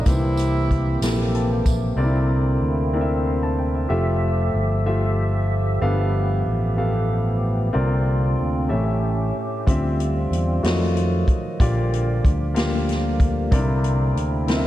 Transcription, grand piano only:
0.06 0.99 C3 soft
0.06 0.73 A#3 medium
0.06 0.13 D#4 soft
0.06 0.73 G4 medium
0.06 0.73 C5 medium
0.14 0.76 E4 medium
1.02 1.69 A#3 medium
1.02 1.69 E4 medium
1.02 1.69 G4 medium
1.02 1.69 A4 medium
1.35 1.50 A5 medium
1.51 1.66 G5 medium
1.67 1.97 E5 soft
1.97 2.90 C3 medium
1.97 2.64 C4 medium
1.97 2.05 D4 medium
1.97 2.64 A#4 medium
1.97 2.64 D5 medium
2.04 2.67 E4 medium
2.93 3.60 C4 medium
2.93 3.60 E4 medium
2.93 3.60 A#4 medium
2.93 3.01 D5 medium
3.01 3.30 E5 medium
3.26 3.42 C6 medium
3.43 3.58 A5 medium
3.59 3.74 G5 medium
3.75 3.88 E5 medium
3.90 4.56 A3 medium
3.90 4.56 F4 medium
3.90 4.56 G4 medium
3.90 4.56 E5 medium
4.86 5.52 A3 medium
4.86 5.52 F4 medium
4.86 5.52 G4 medium
4.86 5.53 E5 medium
5.81 6.74 G2 medium
5.81 6.48 B3 medium
5.81 6.48 G4 medium
5.81 6.48 A4 medium
5.81 6.48 F5 medium
6.76 7.43 B3 medium
6.76 7.44 G4 medium
6.76 7.44 A4 medium
6.76 7.44 F5 medium
7.73 8.66 C3 medium
7.73 8.40 C4 medium
7.73 8.40 F4 medium
7.73 8.40 A#4 medium
7.73 8.40 D5 medium
8.68 9.62 A2 medium
8.68 9.36 C#4 medium
8.68 9.36 G4 medium
8.68 9.36 A4 medium
8.68 9.36 E5 medium
9.67 10.59 D3 medium
9.67 10.33 C4 medium
9.67 10.33 F4 medium
9.67 10.33 G4 medium
9.67 10.33 E5 medium
10.63 10.69 F#3 medium
10.63 11.29 F4 medium
10.63 11.29 F#4 medium
10.63 11.30 D#5 medium
10.70 11.33 A3 medium
11.60 12.52 A#2 medium
11.60 12.26 A#3 medium
11.60 12.26 F4 medium
11.60 12.26 G4 medium
11.60 12.26 D5 medium
12.54 13.21 A#3 medium
12.54 13.21 F4 medium
12.54 13.22 G4 medium
12.54 13.22 F5 medium
13.51 14.44 C3 medium
13.51 14.18 C4 medium
13.51 13.58 D4 medium
13.51 14.18 A#4 medium
13.51 14.19 D5 medium
13.58 14.21 E4 medium
14.48 14.67 C4 medium
14.48 14.67 E4 medium
14.48 14.67 A#4 medium
14.48 14.55 D#5 medium
14.56 14.67 E5 medium

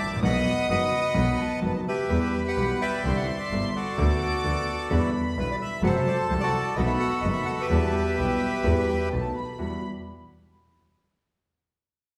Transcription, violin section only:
0.00 0.19 D6 medium
0.23 1.16 D#6 medium
1.15 1.37 B5 medium
1.40 1.87 A5 medium
2.10 3.00 B5 medium
3.04 3.93 C6 medium
3.98 4.86 D6 loud
4.90 5.79 B5 medium
5.82 6.72 A5 medium
6.76 7.70 B5 medium
7.70 8.14 A5 medium
8.16 8.61 G5 medium
8.65 8.89 B5 medium
8.88 9.12 G5 medium
9.12 9.36 A5 medium
9.36 9.58 B5 medium
9.61 9.82 B5 medium

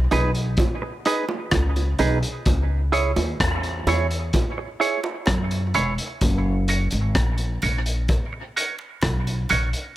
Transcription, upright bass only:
0.12 0.55 B1 medium
1.52 1.96 C#2 loud
1.99 2.21 B1 medium
2.46 3.13 C#2 medium
3.16 3.38 D#2 medium
3.40 3.84 E2 medium
3.87 4.31 E2 loud
5.28 5.72 F#2 medium
5.75 5.97 E1 medium
6.22 6.88 F#1 loud
6.93 7.14 G#1 medium
7.15 7.59 A#1 medium
7.63 8.06 A#1 medium
9.03 9.47 B1 medium
9.51 9.72 A#1 medium

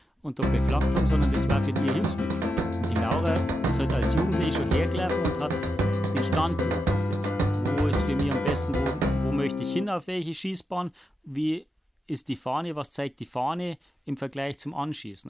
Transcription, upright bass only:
0.43 0.88 C2 medium
0.97 1.30 C2 medium
1.35 1.47 C2 medium
1.50 2.04 G2 loud
2.04 2.49 E2 medium
2.57 3.03 F2 medium
3.11 3.45 F2 medium
3.49 3.61 F2 medium
3.64 4.18 C2 medium
4.18 4.64 D#2 medium
4.72 5.18 E2 medium
5.25 5.60 E2 medium
5.64 5.76 E2 medium
5.79 6.33 G2 loud
6.33 6.79 E2 medium
6.87 7.33 G2 medium
7.41 7.76 G2 medium
7.79 7.92 G2 medium
7.95 8.20 D2 loud
8.21 8.46 F2 medium
8.49 8.73 E2 medium
8.74 8.99 D2 medium
9.03 9.28 C2 medium

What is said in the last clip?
und da beflaggt haben, sondern das war für die ein Hilfsmittel. Und die Laura ist halt als Jugendliche schon hergelaufen und hat den Stand beobachtet. Wo ist für mich am besten, wo, wo möchte ich hin, auf welche Schießbahn, wie ist die Fahne, was zeigt die Fahne im Vergleich zum Anschießen.